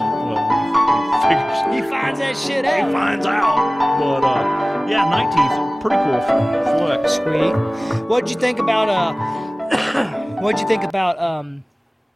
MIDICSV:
0, 0, Header, 1, 2, 480
1, 0, Start_track
1, 0, Key_signature, 2, "major"
1, 0, Tempo, 385604
1, 1572, Time_signature, 4, 2, 24, 8
1, 13573, End_track
2, 0, Start_track
2, 0, Title_t, "Upright piano"
2, 0, Program_c, 0, 0
2, 0, Control_c, 0, 64, 127
2, 0, Note_on_c, 0, 26, 73
2, 0, Note_on_c, 0, 38, 66
2, 0, Note_on_c, 0, 74, 64
2, 0, Note_on_c, 0, 78, 72
2, 0, Note_on_c, 0, 81, 101
2, 134, Note_on_c, 0, 57, 43
2, 145, Note_on_c, 0, 54, 53
2, 149, Control_c, 0, 64, 0
2, 155, Note_on_c, 0, 62, 57
2, 158, Note_off_c, 0, 38, 0
2, 162, Note_off_c, 0, 26, 0
2, 163, Note_off_c, 0, 74, 0
2, 398, Note_off_c, 0, 57, 0
2, 402, Note_off_c, 0, 78, 0
2, 405, Note_off_c, 0, 54, 0
2, 413, Note_off_c, 0, 62, 0
2, 429, Note_off_c, 0, 81, 0
2, 448, Note_on_c, 0, 81, 98
2, 466, Note_on_c, 0, 78, 72
2, 616, Note_off_c, 0, 78, 0
2, 619, Note_off_c, 0, 81, 0
2, 619, Note_on_c, 0, 33, 69
2, 623, Note_on_c, 0, 83, 90
2, 626, Note_on_c, 0, 45, 60
2, 645, Note_on_c, 0, 80, 82
2, 912, Note_off_c, 0, 80, 0
2, 921, Note_off_c, 0, 83, 0
2, 926, Note_on_c, 0, 85, 120
2, 944, Note_on_c, 0, 81, 94
2, 1024, Note_off_c, 0, 33, 0
2, 1028, Note_off_c, 0, 45, 0
2, 1088, Note_on_c, 0, 54, 44
2, 1090, Note_on_c, 0, 83, 112
2, 1092, Note_on_c, 0, 57, 53
2, 1095, Note_off_c, 0, 81, 0
2, 1097, Note_off_c, 0, 85, 0
2, 1098, Note_on_c, 0, 80, 82
2, 1099, Note_on_c, 0, 62, 58
2, 1353, Note_off_c, 0, 54, 0
2, 1356, Note_off_c, 0, 57, 0
2, 1361, Note_off_c, 0, 62, 0
2, 1377, Note_off_c, 0, 80, 0
2, 1395, Note_off_c, 0, 83, 0
2, 1401, Note_on_c, 0, 81, 112
2, 1419, Note_on_c, 0, 78, 81
2, 1533, Note_on_c, 0, 79, 116
2, 1538, Note_on_c, 0, 37, 91
2, 1542, Note_on_c, 0, 49, 78
2, 1554, Note_on_c, 0, 76, 84
2, 1572, Note_off_c, 0, 78, 0
2, 1574, Note_off_c, 0, 81, 0
2, 1797, Control_c, 0, 64, 127
2, 1844, Note_off_c, 0, 76, 0
2, 1849, Note_on_c, 0, 81, 84
2, 1856, Note_off_c, 0, 79, 0
2, 1874, Note_on_c, 0, 76, 65
2, 1960, Note_off_c, 0, 37, 0
2, 1962, Note_off_c, 0, 49, 0
2, 2054, Note_on_c, 0, 55, 55
2, 2057, Note_on_c, 0, 57, 57
2, 2060, Note_on_c, 0, 64, 59
2, 2069, Control_c, 0, 64, 0
2, 2317, Note_off_c, 0, 55, 0
2, 2319, Note_off_c, 0, 57, 0
2, 2321, Note_off_c, 0, 64, 0
2, 2519, Note_on_c, 0, 38, 87
2, 2524, Note_on_c, 0, 26, 69
2, 2772, Control_c, 0, 64, 127
2, 2932, Note_off_c, 0, 38, 0
2, 2935, Note_off_c, 0, 26, 0
2, 2960, Note_off_c, 0, 76, 0
2, 2997, Note_off_c, 0, 81, 0
2, 3018, Note_on_c, 0, 57, 49
2, 3022, Control_c, 0, 64, 0
2, 3025, Note_on_c, 0, 54, 52
2, 3025, Note_on_c, 0, 61, 61
2, 3280, Note_off_c, 0, 57, 0
2, 3285, Note_off_c, 0, 54, 0
2, 3285, Note_off_c, 0, 61, 0
2, 3317, Note_on_c, 0, 78, 95
2, 3343, Note_on_c, 0, 74, 81
2, 3499, Note_on_c, 0, 30, 77
2, 3504, Note_on_c, 0, 42, 97
2, 3714, Control_c, 0, 64, 127
2, 3903, Note_off_c, 0, 30, 0
2, 3906, Note_off_c, 0, 42, 0
2, 3970, Note_on_c, 0, 54, 52
2, 3980, Note_on_c, 0, 57, 54
2, 3981, Note_on_c, 0, 62, 58
2, 3984, Control_c, 0, 64, 0
2, 4234, Note_off_c, 0, 54, 0
2, 4238, Note_off_c, 0, 74, 0
2, 4241, Note_off_c, 0, 57, 0
2, 4242, Note_off_c, 0, 62, 0
2, 4261, Note_on_c, 0, 85, 113
2, 4275, Note_off_c, 0, 78, 0
2, 4279, Note_on_c, 0, 81, 92
2, 4440, Note_off_c, 0, 81, 0
2, 4440, Note_on_c, 0, 42, 82
2, 4440, Note_on_c, 0, 83, 95
2, 4444, Note_off_c, 0, 85, 0
2, 4445, Note_on_c, 0, 30, 84
2, 4458, Note_on_c, 0, 79, 70
2, 4734, Note_on_c, 0, 81, 112
2, 4737, Note_off_c, 0, 79, 0
2, 4749, Note_off_c, 0, 83, 0
2, 4758, Note_on_c, 0, 78, 88
2, 4852, Note_off_c, 0, 42, 0
2, 4855, Note_off_c, 0, 30, 0
2, 4932, Note_on_c, 0, 30, 84
2, 4937, Note_on_c, 0, 42, 78
2, 5202, Note_off_c, 0, 78, 0
2, 5224, Note_off_c, 0, 81, 0
2, 5257, Note_on_c, 0, 83, 102
2, 5269, Note_on_c, 0, 79, 85
2, 5315, Note_off_c, 0, 30, 0
2, 5318, Note_off_c, 0, 42, 0
2, 5422, Note_on_c, 0, 31, 81
2, 5431, Note_on_c, 0, 43, 85
2, 5645, Control_c, 0, 64, 127
2, 5699, Note_off_c, 0, 79, 0
2, 5721, Note_on_c, 0, 79, 84
2, 5726, Note_off_c, 0, 83, 0
2, 5745, Note_on_c, 0, 74, 65
2, 5825, Note_off_c, 0, 31, 0
2, 5830, Note_off_c, 0, 43, 0
2, 5902, Control_c, 0, 64, 0
2, 5903, Note_on_c, 0, 59, 55
2, 5905, Note_on_c, 0, 50, 53
2, 5906, Note_on_c, 0, 62, 69
2, 6163, Note_off_c, 0, 59, 0
2, 6165, Note_off_c, 0, 50, 0
2, 6165, Note_off_c, 0, 62, 0
2, 6177, Note_off_c, 0, 74, 0
2, 6193, Note_off_c, 0, 79, 0
2, 6198, Note_on_c, 0, 83, 102
2, 6211, Note_on_c, 0, 79, 78
2, 6367, Note_off_c, 0, 79, 0
2, 6372, Note_off_c, 0, 83, 0
2, 6389, Note_on_c, 0, 38, 75
2, 6389, Note_on_c, 0, 81, 99
2, 6396, Note_on_c, 0, 26, 76
2, 6398, Note_on_c, 0, 78, 73
2, 6615, Control_c, 0, 64, 127
2, 6668, Note_off_c, 0, 78, 0
2, 6684, Note_off_c, 0, 81, 0
2, 6687, Note_on_c, 0, 83, 124
2, 6693, Note_on_c, 0, 79, 77
2, 6790, Note_off_c, 0, 38, 0
2, 6793, Note_off_c, 0, 26, 0
2, 6839, Note_on_c, 0, 54, 50
2, 6840, Note_on_c, 0, 57, 53
2, 6847, Note_on_c, 0, 81, 83
2, 6849, Note_off_c, 0, 79, 0
2, 6850, Note_on_c, 0, 62, 54
2, 6857, Note_off_c, 0, 83, 0
2, 6860, Note_on_c, 0, 78, 71
2, 6861, Control_c, 0, 64, 0
2, 7106, Note_off_c, 0, 54, 0
2, 7107, Note_off_c, 0, 57, 0
2, 7114, Note_off_c, 0, 62, 0
2, 7138, Note_off_c, 0, 78, 0
2, 7153, Note_off_c, 0, 81, 0
2, 7344, Note_on_c, 0, 43, 77
2, 7346, Note_on_c, 0, 79, 97
2, 7356, Note_on_c, 0, 74, 81
2, 7378, Note_on_c, 0, 59, 69
2, 7574, Control_c, 0, 64, 127
2, 7627, Note_off_c, 0, 74, 0
2, 7630, Note_on_c, 0, 78, 96
2, 7642, Note_off_c, 0, 79, 0
2, 7647, Note_on_c, 0, 74, 76
2, 7723, Note_off_c, 0, 43, 0
2, 7743, Note_off_c, 0, 59, 0
2, 7806, Note_off_c, 0, 74, 0
2, 7809, Note_off_c, 0, 78, 0
2, 7822, Note_on_c, 0, 45, 68
2, 7822, Note_on_c, 0, 76, 107
2, 7823, Control_c, 0, 64, 0
2, 7827, Note_on_c, 0, 73, 81
2, 7851, Note_on_c, 0, 61, 71
2, 8102, Note_off_c, 0, 73, 0
2, 8121, Note_off_c, 0, 76, 0
2, 8129, Note_on_c, 0, 74, 86
2, 8142, Note_on_c, 0, 71, 60
2, 8202, Note_off_c, 0, 45, 0
2, 8219, Note_off_c, 0, 61, 0
2, 8278, Note_off_c, 0, 74, 0
2, 8283, Note_on_c, 0, 47, 62
2, 8293, Note_off_c, 0, 71, 0
2, 8293, Note_on_c, 0, 78, 92
2, 8297, Note_on_c, 0, 74, 84
2, 8310, Note_on_c, 0, 62, 73
2, 8577, Note_off_c, 0, 74, 0
2, 8586, Note_on_c, 0, 76, 73
2, 8596, Note_off_c, 0, 78, 0
2, 8605, Note_on_c, 0, 73, 68
2, 8670, Note_off_c, 0, 47, 0
2, 8687, Note_off_c, 0, 62, 0
2, 8763, Note_on_c, 0, 74, 96
2, 8765, Note_off_c, 0, 73, 0
2, 8767, Note_off_c, 0, 76, 0
2, 8767, Note_on_c, 0, 43, 64
2, 8775, Note_on_c, 0, 71, 67
2, 8788, Note_on_c, 0, 59, 61
2, 9024, Note_off_c, 0, 71, 0
2, 9043, Note_on_c, 0, 71, 79
2, 9071, Note_off_c, 0, 74, 0
2, 9147, Note_on_c, 0, 72, 54
2, 9153, Note_off_c, 0, 43, 0
2, 9165, Note_off_c, 0, 59, 0
2, 9172, Note_off_c, 0, 71, 0
2, 9207, Note_on_c, 0, 73, 81
2, 9211, Note_on_c, 0, 45, 65
2, 9216, Note_on_c, 0, 33, 67
2, 9230, Note_on_c, 0, 69, 66
2, 9231, Note_off_c, 0, 72, 0
2, 9485, Control_c, 0, 64, 127
2, 9637, Note_off_c, 0, 45, 0
2, 9639, Note_off_c, 0, 33, 0
2, 9705, Note_on_c, 0, 52, 45
2, 9711, Note_on_c, 0, 61, 39
2, 9714, Note_on_c, 0, 57, 44
2, 9749, Control_c, 0, 64, 0
2, 9976, Note_off_c, 0, 52, 0
2, 9981, Note_off_c, 0, 61, 0
2, 9983, Note_off_c, 0, 57, 0
2, 10214, Note_on_c, 0, 28, 56
2, 10219, Note_on_c, 0, 40, 63
2, 10621, Note_off_c, 0, 28, 0
2, 10624, Note_off_c, 0, 40, 0
2, 10632, Note_off_c, 0, 69, 0
2, 10670, Note_off_c, 0, 73, 0
2, 10686, Note_on_c, 0, 52, 43
2, 10693, Note_on_c, 0, 85, 81
2, 10696, Note_on_c, 0, 61, 45
2, 10702, Note_on_c, 0, 57, 46
2, 10952, Note_off_c, 0, 52, 0
2, 10959, Note_off_c, 0, 61, 0
2, 10964, Note_off_c, 0, 57, 0
2, 10988, Note_on_c, 0, 81, 78
2, 10997, Note_off_c, 0, 85, 0
2, 11159, Note_on_c, 0, 26, 56
2, 11159, Note_on_c, 0, 83, 75
2, 11168, Note_on_c, 0, 38, 69
2, 11169, Note_off_c, 0, 81, 0
2, 11404, Control_c, 0, 64, 127
2, 11461, Note_on_c, 0, 81, 67
2, 11470, Note_off_c, 0, 83, 0
2, 11573, Note_off_c, 0, 26, 0
2, 11579, Note_off_c, 0, 38, 0
2, 11631, Note_on_c, 0, 57, 39
2, 11639, Note_on_c, 0, 62, 37
2, 11644, Note_on_c, 0, 54, 43
2, 11672, Control_c, 0, 64, 0
2, 11901, Note_off_c, 0, 57, 0
2, 11907, Note_off_c, 0, 62, 0
2, 11911, Note_off_c, 0, 54, 0
2, 11943, Note_on_c, 0, 76, 69
2, 11949, Note_off_c, 0, 81, 0
2, 12126, Note_on_c, 0, 78, 58
2, 12127, Note_off_c, 0, 76, 0
2, 12129, Note_on_c, 0, 38, 58
2, 12133, Note_on_c, 0, 26, 55
2, 12365, Control_c, 0, 64, 127
2, 12540, Note_off_c, 0, 38, 0
2, 12541, Note_off_c, 0, 26, 0
2, 12606, Note_on_c, 0, 76, 68
2, 12610, Note_off_c, 0, 78, 0
2, 12620, Note_on_c, 0, 57, 40
2, 12620, Note_on_c, 0, 60, 35
2, 12624, Note_on_c, 0, 62, 44
2, 12632, Control_c, 0, 64, 0
2, 12883, Note_off_c, 0, 57, 0
2, 12883, Note_off_c, 0, 60, 0
2, 12885, Note_off_c, 0, 62, 0
2, 12912, Note_on_c, 0, 78, 73
2, 12914, Note_off_c, 0, 76, 0
2, 13092, Note_off_c, 0, 78, 0
2, 13105, Note_on_c, 0, 81, 85
2, 13108, Note_on_c, 0, 31, 67
2, 13112, Note_on_c, 0, 43, 61
2, 13339, Control_c, 0, 64, 127
2, 13389, Note_on_c, 0, 79, 65
2, 13404, Note_off_c, 0, 81, 0
2, 13511, Note_off_c, 0, 31, 0
2, 13513, Note_off_c, 0, 43, 0
2, 13570, Note_off_c, 0, 79, 0
2, 13573, End_track
0, 0, End_of_file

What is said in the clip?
And well, he he figures he out. finds that shit out. he finds out. But uh, yeah, Night Teeth, pretty cool fl- flick. Sweet. What'd you think about uh? what'd you think about um?